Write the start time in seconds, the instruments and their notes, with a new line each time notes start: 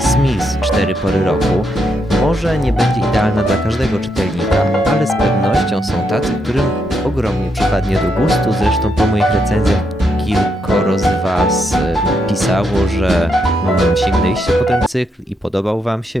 Already playing: upright piano E3 F#3 C#4
0.00 upright bass B1, steel-string acoustic guitar D3 F#3 A3 C#4 F#4, upright piano G#5, snare, hi-hat pedal
0.05 upright piano A5
0.26 snare
0.37 upright bass C#2, steel-string acoustic guitar D3 F#3 A3 C#4 F#4, upright piano F#5, brush sweep, snare
0.62 upright piano D5
0.69 upright bass E2, steel-string acoustic guitar D3 F#3 A3 C#4 F#4, upright piano C#5, snare, hi-hat pedal
0.74 upright piano D5
0.95 snare
1.07 upright bass D2, steel-string acoustic guitar D3 F#3 A3 D4 F#4 B4, brush sweep, snare
1.28 upright piano D3 A3 C#4
1.40 upright bass B1, steel-string acoustic guitar D3 F#3 A3 D4 F#4 B4, snare, hi-hat pedal
1.63 snare
1.75 upright bass A1, steel-string acoustic guitar D3 F#3 A3 D4 F#4 B4, brush sweep, snare
2.10 upright bass G1, upright piano D3 A3 C#4, steel-string acoustic guitar D3 F#3 A3 D4 F#4 B4, snare, hi-hat pedal
2.33 snare
2.44 upright bass G#1, steel-string acoustic guitar E3 B3 D4 G#4, brush sweep, snare
2.67 kick
2.76 upright bass B1, steel-string acoustic guitar E3 B3 D4 G#4, upright piano F#5, snare, hi-hat pedal
2.81 upright piano G5
3.01 upright piano F#3 G#3 D4, snare
3.12 upright bass D2, steel-string acoustic guitar E3 B3 D4 G#4, upright piano F#5, brush sweep, snare
3.37 upright piano D5
3.45 upright bass E2, steel-string acoustic guitar E3 B3 D4 G#4, upright piano D#5, snare, hi-hat pedal
3.50 upright piano E5
3.70 snare
3.82 upright bass A2, steel-string acoustic guitar C#3 E3 A3 C#4 A4, brush sweep, snare
4.15 upright bass F#2, steel-string acoustic guitar C#3 E3 A3 C#4 A4, snare, hi-hat pedal
4.28 snare
4.38 upright piano E3 A3 C#4, snare
4.47 upright bass G2, steel-string acoustic guitar C#3 E3 A3 C#4, upright piano C#5 E5, brush sweep, snare
4.52 steel-string acoustic guitar A4, upright piano F5
4.74 upright piano C#5 F5
4.85 upright bass A2, steel-string acoustic guitar C#3 E3 A3 C#4 A4, upright piano C#5 F5, snare, hi-hat pedal
5.09 upright piano E5 G5
5.18 steel-string acoustic guitar B2 F#3 A3 D4 F#4, upright bass B2, upright piano D3 A3 C#4 D5 G5, brush sweep, snare
5.43 upright piano D5 G5
5.53 upright bass G2, steel-string acoustic guitar B2 F#3 A3 D4 F#4, upright piano F#5, snare, hi-hat pedal
5.88 upright bass F#2, steel-string acoustic guitar B2 F#3 A3 D4 F#4, brush sweep, snare
6.10 upright piano D3 A3 C#4
6.22 upright bass D2, steel-string acoustic guitar B2 F#3 A3 D4 F#4, snare, hi-hat pedal
6.44 snare
6.56 upright bass E2, steel-string acoustic guitar E3 B3 D4 G#4, upright piano F#3 G#3 D4, brush sweep, snare
6.90 upright bass C#2, steel-string acoustic guitar E3 B3 D4 G#4, snare, hi-hat pedal
7.25 upright bass B1, steel-string acoustic guitar E3 B3 D4 G#4, brush sweep, snare
7.57 upright bass G#1, steel-string acoustic guitar E3 B3 D4 G#4, upright piano F5, snare, hi-hat pedal
7.62 upright piano F#5
7.82 snare
7.93 upright bass A1, steel-string acoustic guitar E3 G3 C#4 E4 A4, upright piano E5, brush sweep, snare
8.16 upright piano G3 B3 C#4
8.28 upright bass B1, steel-string acoustic guitar E3 G3 C#4 E4 A4, upright piano F#5, snare, hi-hat pedal
8.50 snare
8.61 upright bass C#2, steel-string acoustic guitar E3 G3 C#4 E4 A4, upright piano G#5, brush sweep, snare
8.65 upright piano A5
8.96 upright bass E2, steel-string acoustic guitar E3 G3 C#4 E4 A4, upright piano F#5, snare, hi-hat pedal
9.19 upright piano D5 F#5, snare
9.31 upright bass B1, steel-string acoustic guitar B2 F#3 A3 D4 F#4, brush sweep, snare
9.53 upright piano D3 A3 C#4
9.65 upright bass E2, steel-string acoustic guitar B2 F#3 A3 D4 F#4, snare, hi-hat pedal
9.99 upright bass D2, steel-string acoustic guitar B2 F#3 A3 D4 F#4, brush sweep, snare
10.31 upright bass F#2, steel-string acoustic guitar B2 F#3 A3 D4 F#4, upright piano F5, snare, hi-hat pedal
10.36 upright piano F#5
10.67 upright bass G2, steel-string acoustic guitar D3 F#3 B3 D4 G4, upright piano F#3 A3 B3 E5, brush sweep, snare
11.01 upright bass E2, steel-string acoustic guitar D3 F#3 B3 D4 G4, upright piano F#5, snare, hi-hat pedal
11.25 snare
11.35 upright bass D2, steel-string acoustic guitar D3 F#3 B3 D4 G4, upright piano F#3 A3 B3 G#5, brush sweep, snare
11.39 upright piano A5
11.70 upright bass G1, steel-string acoustic guitar D3 F#3 B3 D4 G4, upright piano F#5, snare, hi-hat pedal
11.94 upright piano A5, snare
12.05 upright bass A1, steel-string acoustic guitar E3 G3 C#4 E4 A4, upright piano G3 B3 C#4, brush sweep, snare
12.39 upright bass B1, steel-string acoustic guitar E3 G3 C#4 E4 A4, snare, hi-hat pedal
12.63 snare
12.73 upright bass C#2, steel-string acoustic guitar E3 G3 C#4 E4 A4, brush sweep, snare
13.08 upright bass D2, steel-string acoustic guitar E3 G3 C#4 E4 A4, snare, hi-hat pedal
13.29 upright piano F5, snare
13.33 upright piano F#5
13.43 upright bass E2, steel-string acoustic guitar E3 B3 D4 G#4, upright piano B5, brush sweep, snare
13.65 upright piano F#3 G#3 D4 E5
13.77 upright bass C#2, steel-string acoustic guitar E3 B3 D4 G#4, upright piano B4, snare, hi-hat pedal
14.00 upright piano F#5, snare
14.11 upright bass D2, steel-string acoustic guitar E3 B3 D4 G#4, upright piano F#3 G#3 D4 B5, brush sweep, snare
14.34 upright piano E5, muted upright bass stroke
14.46 upright bass E2, steel-string acoustic guitar E3 B3 D4 G#4, upright piano B4, snare, hi-hat pedal
14.67 upright piano F5
14.71 upright piano F#5
14.81 upright bass A2, steel-string acoustic guitar E3 G3 C#4 E4 A4, upright piano G3 B3 C#4 A5, brush sweep, snare